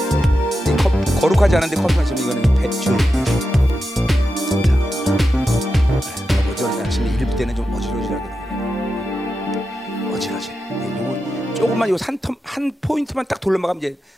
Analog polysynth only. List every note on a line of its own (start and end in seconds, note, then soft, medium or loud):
0.00 0.21 G3 medium
0.00 0.21 A#3 medium
0.00 0.21 D4 medium
0.00 0.21 F4 medium
0.00 0.21 C5 medium
0.23 0.62 G3 medium
0.23 0.62 A#3 medium
0.23 0.63 A#4 medium
0.65 0.76 G3 loud
0.65 0.76 A#3 medium
0.65 0.77 D4 medium
0.65 0.77 F4 medium
0.65 0.77 A4 loud
1.06 1.45 G3 medium
1.06 1.45 A#3 medium
1.06 1.45 D4 medium
1.06 1.45 F4 medium
1.06 1.45 A4 medium
1.48 1.55 G3 medium
1.48 1.55 A#3 medium
1.48 1.55 D4 medium
1.48 1.55 F4 medium
1.48 1.55 A4 loud
1.89 2.41 G3 medium
1.89 2.41 D4 medium
1.89 2.41 D#4 medium
1.89 2.41 F4 medium
1.89 2.41 D5 medium
2.44 2.82 G3 medium
2.44 2.82 D4 medium
2.44 2.83 D#4 medium
2.44 2.83 F4 medium
2.44 2.83 A#4 medium
2.85 2.96 G3 loud
2.85 2.96 D4 medium
2.85 2.97 D#4 medium
2.85 2.97 F4 medium
2.85 2.97 A#4 loud
3.26 3.65 G3 medium
3.26 3.65 D4 medium
3.26 3.65 D#4 medium
3.26 3.65 F4 medium
3.26 3.65 A#4 medium
3.68 3.75 G3 medium
3.68 3.75 D4 medium
3.68 3.75 D#4 medium
3.68 3.75 F4 medium
3.68 3.75 A#4 loud
4.09 4.61 G3 medium
4.09 4.61 D4 medium
4.09 4.61 D#4 medium
4.09 4.61 F4 medium
4.09 4.61 D5 medium
4.64 5.02 G3 medium
4.64 5.03 D4 medium
4.64 5.03 D#4 medium
4.64 5.03 F4 medium
4.64 5.03 A#4 medium
5.06 5.17 G3 medium
5.06 5.17 D4 medium
5.06 5.17 D#4 medium
5.06 5.17 F4 medium
5.06 5.17 A#4 loud
5.47 5.85 G3 medium
5.47 5.85 D4 medium
5.47 5.85 D#4 medium
5.47 5.86 F4 medium
5.47 5.86 A#4 medium
5.88 5.95 G3 medium
5.88 5.95 D4 medium
5.88 5.96 D#4 medium
5.88 5.96 F4 medium
5.88 5.96 A#4 loud
6.44 6.50 G3 loud
6.44 6.51 D4 medium
6.44 6.51 D#4 medium
6.44 6.51 F4 medium
6.44 6.51 A#4 loud
6.57 6.81 G3 loud
6.57 6.81 D4 medium
6.57 6.82 D#4 medium
6.57 6.82 F4 medium
6.57 6.82 A#4 loud
6.85 7.23 G3 medium
6.85 7.23 A#3 medium
6.85 7.23 D4 medium
6.85 7.23 F4 medium
6.85 7.24 A4 medium
7.27 7.37 G3 medium
7.27 7.37 A#3 medium
7.27 7.37 D4 medium
7.27 7.37 F4 medium
7.27 7.38 A4 loud
7.67 8.05 G3 medium
7.67 8.06 A#3 medium
7.67 8.06 D4 medium
7.67 8.06 F4 medium
7.67 8.06 A4 medium
8.09 8.15 G3 medium
8.09 8.16 A#3 medium
8.09 8.16 D4 medium
8.09 8.16 F4 medium
8.09 8.16 A4 medium
8.50 9.02 G3 medium
8.50 9.02 A#3 medium
8.50 9.02 D4 medium
8.50 9.02 F4 medium
8.50 9.02 C5 medium
9.04 9.43 G3 medium
9.04 9.43 A#3 medium
9.04 9.43 D4 medium
9.04 9.43 F4 medium
9.04 9.44 A4 medium
9.46 9.57 G3 medium
9.46 9.57 A#3 medium
9.46 9.57 D4 medium
9.46 9.57 F4 medium
9.46 9.58 A4 loud
9.87 10.26 G3 medium
9.87 10.26 A#3 medium
9.87 10.26 D4 medium
9.87 10.26 F4 medium
9.87 10.26 A4 medium
10.29 10.36 G3 medium
10.29 10.36 A#3 medium
10.29 10.36 D4 medium
10.29 10.36 F4 medium
10.29 10.36 A4 loud
10.69 11.21 C3 medium
10.69 11.22 G3 medium
10.69 11.22 D4 medium
10.69 11.22 D#4 medium
10.69 11.22 F4 medium
10.69 11.22 D5 medium
11.24 11.63 C3 medium
11.24 11.63 G3 medium
11.24 11.63 D4 medium
11.24 11.63 D#4 medium
11.24 11.64 F4 medium
11.24 11.64 A#4 medium
11.66 11.77 C3 medium
11.66 11.77 G3 medium
11.66 11.77 D4 medium
11.66 11.77 D#4 medium
11.66 11.77 F4 medium
11.66 11.78 A#4 loud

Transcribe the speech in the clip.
이 컵, 거룩하지 않은데 커피 마시면 이거는 배, 죄예요, 그렇죠? 음. 자, 어. 어, 어지러 아침에 일부 때는 좀 어지러지하거든요, 내가. 음. 어지러질. 이제 요거 조금만 요 한 한 포인트만 딱 돌려막으면 이제